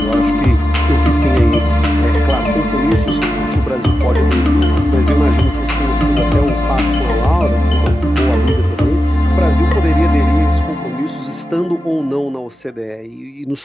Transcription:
Already playing: G1 D3 G3 A3 A#3 D4 F4
0.13 D4, shaker
0.44 D2, kick, shaker
0.61 shaker
0.75 clap, claves, shaker
0.91 high bongo
1.06 D4, low conga, shaker
1.22 D5, low conga, shaker
1.37 D4, kick, shaker
1.53 D5, low conga, claves
1.67 high bongo, shaker
1.84 D4, clap, high conga, shaker
2.00 shaker
2.15 A4
2.30 G1, claves, shaker
2.45 D5, high conga, shaker
2.61 shaker
2.77 high bongo
2.91 A4, kick, high conga, shaker
3.07 D4, high bongo, low conga, claves, shaker
3.22 F4, clap, shaker
3.39 high bongo, high conga
3.54 kick, shaker
3.70 high bongo, shaker
3.84 D2 F3 C4 D4 F4, kick, claves, shaker
4.00 C5
4.15 A4, high bongo, shaker
4.32 C4, clap, high conga, shaker
4.46 D4, shaker
4.62 F4, claves
4.77 D4, kick, shaker
4.94 high conga, shaker
5.08 D4, shaker
5.39 A1, kick, claves, shaker
5.55 shaker
5.69 clap, shaker
5.87 high bongo
6.00 D4, low conga, shaker
6.17 D5, low conga, claves, shaker
6.32 D4, kick, shaker
6.48 D5, low conga
6.63 high bongo, shaker
6.78 D4, clap, high conga, shaker
6.94 claves, shaker
7.10 A4
7.24 D2, kick, shaker
7.41 D5, high conga, shaker
7.56 shaker
7.71 high bongo, claves
7.86 F4, kick, high conga, shaker
8.02 D4, high bongo, low conga, shaker
8.17 D4, clap, shaker
8.33 A4, high bongo, high conga
8.47 F2 A4, kick, claves, shaker
8.64 high bongo, shaker
8.79 D2 D3 F3 A3 C4 D4 F4, kick
9.71 cross-stick

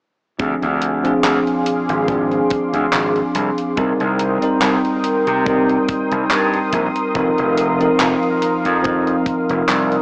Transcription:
0.38 D2 F3 C4 D4 G#4 F5 C6 D6, kick, closed hi-hat
0.62 D2, closed hi-hat
0.82 closed hi-hat
1.03 F3 C4 D4 G#4, closed hi-hat
1.24 D2, clap, closed hi-hat
1.47 closed hi-hat
1.66 closed hi-hat
1.89 G#1, closed hi-hat
2.07 F3 C4 D4 G#4, kick, closed hi-hat
2.32 closed hi-hat
2.50 kick, closed hi-hat
2.73 D2, closed hi-hat
2.93 G#1, clap, closed hi-hat
3.16 closed hi-hat
3.35 C2, closed hi-hat
3.58 closed hi-hat
3.76 C2 G3 C4 D#4 A#4 G5 C6 D#6, kick, closed hi-hat
4.00 C2, closed hi-hat
4.19 closed hi-hat
4.41 G3 C4 D#4 A#4, muted slap bass stroke, closed hi-hat
4.62 C2, clap, closed hi-hat
4.85 closed hi-hat
5.04 closed hi-hat
5.27 C3, closed hi-hat
5.45 G3 C4 D#4 A#4, kick, closed hi-hat
5.69 closed hi-hat
5.88 kick, closed hi-hat
6.12 C2, closed hi-hat
6.31 G2, clap, closed hi-hat
6.54 closed hi-hat
6.73 A#1, kick, closed hi-hat
6.96 closed hi-hat
7.15 F1 F3 C4 D#4 A#4 F5, kick, closed hi-hat
7.38 F1, closed hi-hat
7.58 closed hi-hat
7.79 F3 C4 D#4 A#4, closed hi-hat
8.00 F1, clap, closed hi-hat
8.23 closed hi-hat
8.42 closed hi-hat
8.65 F2, closed hi-hat
8.82 F3 C4 D#4 A#4, kick, closed hi-hat
9.07 closed hi-hat
9.26 kick, closed hi-hat
9.50 F1, closed hi-hat
9.69 C2, clap, closed hi-hat
9.92 closed hi-hat

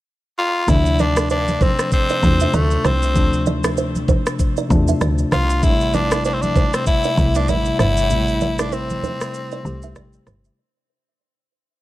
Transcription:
0.38 F4
0.67 D2 C3 F3 A3 D4 E4, kick, low conga, shaker
0.86 shaker
0.99 D4 D5, high conga, shaker
1.17 A4, cross-stick, shaker
1.30 D4 C5, shaker
1.48 high conga, shaker
1.61 C4 C5, kick, high conga, low conga, shaker
1.79 cross-stick, shaker
1.92 C4, kick, shaker
2.09 D5, shaker
2.21 E2 C3 A3 D4 F4, kick, high conga, shaker
2.40 E5, shaker
2.54 D2 A3 D5, high conga, low conga, shaker
2.71 shaker
2.84 C2 C4 C5, cross-stick, high conga, low conga, shaker
3.02 shaker
3.14 D2 C3 F3 A3 D4, kick, low conga, shaker
3.33 shaker
3.46 D5, high conga, shaker
3.64 A4, cross-stick, shaker
3.77 C5, shaker
3.95 high conga, shaker
4.08 C5, kick, high conga, low conga, shaker
4.26 cross-stick, shaker
4.39 kick, shaker
4.57 D5, shaker
4.69 E2 C3 A3 D4 F4, kick, high conga, shaker
4.88 E5, shaker
5.01 D2 D5, cross-stick, high conga, low conga, shaker
5.18 shaker
5.32 C2 F4 C5, cross-stick, high conga, low conga, shaker
5.50 shaker
5.62 A1 C3 G3 A3 D4 E4, kick, low conga, shaker
5.71 E4
5.81 shaker
5.94 D4 D5, high conga, shaker
6.11 A4, cross-stick, shaker
6.25 D4 C5, shaker
6.34 C4
6.42 D4, high conga, shaker
6.55 C5, kick, high conga, low conga, shaker
6.74 C4, cross-stick, shaker
6.86 E4, kick, shaker
7.04 D5, shaker
7.16 C2 C3 G3 A3 E4, kick, high conga, shaker
7.35 D4 E5, shaker
7.48 A1 E4 D5, high conga, low conga, shaker
7.65 shaker
7.79 G1 E4 C5, cross-stick, high conga, low conga, shaker
7.97 shaker
8.09 A1 C3 G3 A3 E4, low conga, shaker
8.28 shaker
8.41 D5, high conga, shaker
8.59 D4 A4, cross-stick, shaker
8.72 C4 C5, shaker
8.90 high conga, shaker
9.03 C5, high conga, low conga, shaker
9.21 cross-stick, shaker
9.34 shaker
9.51 D5, shaker
9.63 C2 C3 G3 A3 G4, high conga, shaker
9.82 E5, shaker
9.96 A1 D5, cross-stick, high conga, low conga, shaker
10.13 shaker
10.27 G1 C5, cross-stick, high conga, low conga, shaker
10.45 shaker

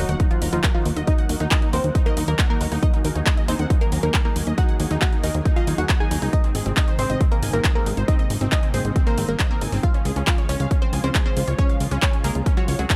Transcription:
Already playing: F#4, impact
0.00 F#3
0.09 D#2 F#5, closed hi-hat
0.20 D#4, kick, closed hi-hat
0.31 F3 F4, closed hi-hat
0.42 D#2 A#5, open hi-hat
0.53 D#2 F3 D#4 F4, closed hi-hat
0.64 A#4, kick, clap, closed hi-hat
0.74 F3 D#4 F4
0.85 D#2, open hi-hat
0.96 D#2 D#5, closed hi-hat
1.07 D#4 D#5, kick, closed hi-hat
1.18 F#5, closed hi-hat
1.29 D#2, open hi-hat
1.40 D#2 D#4, closed hi-hat
1.51 D#4 D#5 A#5, kick, clap, closed hi-hat
1.62 D#4, closed hi-hat
1.73 D#2 C4 A#4 C5, open hi-hat
1.84 D#2, closed hi-hat
1.95 D#4, kick, closed hi-hat
2.06 A#3 A#4 D#5, closed hi-hat
2.17 D#2 D#4, open hi-hat
2.28 D#2 A#3 A#4, closed hi-hat
2.39 F#5, kick, clap, closed hi-hat
2.50 A#3 D#4 A#4
2.61 D#2 A#5, open hi-hat
2.72 D#2 D#4, open hi-hat
2.83 D#4 D#5, kick, closed hi-hat
2.94 D#4, closed hi-hat
3.04 D#2 A#4, open hi-hat
3.15 D#2 D#4, closed hi-hat
3.26 D#4 D#5, kick, clap, closed hi-hat
3.37 D#5, closed hi-hat
3.48 D#2 C4 D#4 C5, open hi-hat
3.59 D#2 F#5, closed hi-hat
3.70 D#4, kick, closed hi-hat
3.81 A#3 A#4, closed hi-hat
3.92 D#2 A#5, open hi-hat
4.03 D#2 A#3 D#4 A#4, closed hi-hat
4.14 A#4, kick, clap, closed hi-hat
4.25 A#3 D#4 A#4
4.36 D#2, open hi-hat
4.47 D#2 D#5, closed hi-hat
4.58 D#4 F#4 F#5, kick, closed hi-hat
4.69 F#5, closed hi-hat
4.80 D#2, open hi-hat
4.91 D#2 D#4, closed hi-hat
5.02 F#4 F#5, kick, clap, closed hi-hat
5.13 D#4, closed hi-hat
5.23 D#2 D#4 A#4 D#5, open hi-hat
5.34 D#2, closed hi-hat
5.45 D#4, kick, closed hi-hat
5.56 F4 D#5 F5, closed hi-hat
5.67 D#2 D#4, open hi-hat
5.78 D#2 F#4 F#5, closed hi-hat
5.89 F#5, kick, clap, closed hi-hat
6.00 D#4 G#4 G#5
6.11 D#2 A#5, open hi-hat
6.22 C#2 D#4, open hi-hat
6.33 D#4 D#5, kick, closed hi-hat
6.44 C4, closed hi-hat
6.55 G#1 G#4, open hi-hat
6.66 G#1 C4, closed hi-hat
6.77 D#4 D#5, kick, clap, closed hi-hat
6.88 C5, closed hi-hat
6.99 G#1 C4 C5, open hi-hat
7.10 G#1 D#5, closed hi-hat
7.21 C4, kick, closed hi-hat
7.32 A#3 A#4, closed hi-hat
7.42 G#1 G#5, open hi-hat
7.53 G#1 A#3 C4 A#4, closed hi-hat
7.64 G#4, kick, clap, closed hi-hat
7.75 A#3 C4 A#4
7.86 G#1, open hi-hat
7.97 G#1 C5, closed hi-hat
8.08 C4 D#4 D#5, kick, closed hi-hat
8.19 D#5, closed hi-hat
8.30 G#1, open hi-hat
8.41 G#1 C4, closed hi-hat
8.52 D#4 D#5 G#5, kick, clap, closed hi-hat
8.63 C4, closed hi-hat
8.74 G#1 C4 G#4 C5, open hi-hat
8.85 G#1, closed hi-hat
8.96 C4, kick, closed hi-hat
9.07 A#3 A#4 C5, closed hi-hat
9.18 G#1 C4, open hi-hat
9.29 G#1 A#3 A#4, closed hi-hat
9.39 D#5, kick, clap, closed hi-hat
9.50 A#3 C4 A#4
9.61 G#1 G#5, open hi-hat
9.72 G#1 C4, open hi-hat
9.83 F4 F5, kick, closed hi-hat
9.94 C#4, closed hi-hat
10.05 C#2 G#4, open hi-hat
10.16 C#2 C#4, closed hi-hat
10.27 F4 F5, kick, clap, closed hi-hat
10.38 C#5, closed hi-hat
10.49 C#2 C#4 C#5, open hi-hat
10.60 C#2 F5, closed hi-hat
10.71 C#4, kick, closed hi-hat
10.82 C4 C5, closed hi-hat
10.93 C#2 G#5, open hi-hat
11.04 C#2 C4 C#4 C5, closed hi-hat
11.15 G#4, kick, clap, closed hi-hat
11.26 C4 C#4 C5
11.37 C#2, open hi-hat
11.48 C#2 C#5, closed hi-hat
11.58 C#4 C#5, kick, closed hi-hat
11.69 F5, closed hi-hat
11.80 C#2, open hi-hat
11.91 C#2 C#4, closed hi-hat
12.02 C#4 C#5 G#5, kick, clap, closed hi-hat
12.13 C#4, closed hi-hat
12.24 C#2 A#3 G#4 A#4, open hi-hat
12.35 C#2, closed hi-hat
12.46 C#4, kick, closed hi-hat
12.57 F#3 F#4 C#5, closed hi-hat
12.68 C#2 C#5, open hi-hat
12.79 C#2 F#3 F#4 G#4, closed hi-hat
12.90 G#4, kick, clap, closed hi-hat

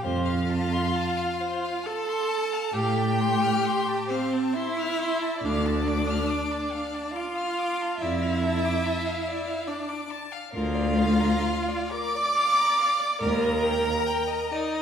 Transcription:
0.01 F2 F4 C5 F5
0.25 F5
0.50 A5
0.73 C6
0.95 A5
1.17 F5
1.40 C5
1.64 F5
1.83 A4 A5
2.08 C6
2.30 A5
2.52 F5
2.74 A2 G4 F5 G5
2.98 A5
3.20 C6
3.42 F6
3.65 C6
3.89 A5
4.09 C4 C5 F5
4.33 A5
4.53 E4 E5 C6
4.79 F6
5.00 C6
5.22 A5
5.39 D2 D5
5.44 D4 F5
5.65 A5
5.87 D6
6.09 F6
6.30 D6
6.51 A5
6.72 F5
6.95 A5
7.11 F4 F5
7.16 D6
7.38 F6
7.59 D6
7.81 A5
7.98 F2 E4 E5
8.02 D5
8.22 F5
8.43 A5
8.65 D6
8.86 A5
9.05 F5
9.28 D5
9.47 F5
9.67 D4 D5 A5
9.89 D6
10.10 A5
10.32 F5
10.52 D2 F4 A#4 F5
10.75 D5
10.98 F5
11.20 A#5
11.43 F5
11.68 D5
11.90 A#4 D5 D6
12.14 D5
12.36 F5
12.57 A#5
12.78 F5
12.99 D5
13.20 D#2 A#4 D5 A#5
13.41 D#5
13.63 G5
13.84 A#5
14.06 G5
14.27 D#5
14.52 D#4 D5 D#5
14.75 D#5

